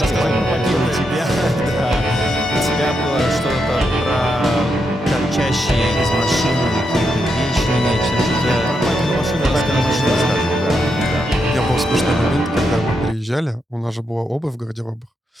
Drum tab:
RD |x-x-x-|x-x-xx|x-x-x-|x-x-xx|
SD |--o-o-|--o-o-|--o-o-|--o-o-|
BD |o-----|o-----|o-----|o-----|

RD |x-x-x-|x-x-xx|x-x-x-|
SD |--o-o-|--o-o-|--o-o-|
BD |o-----|o-----|o-----|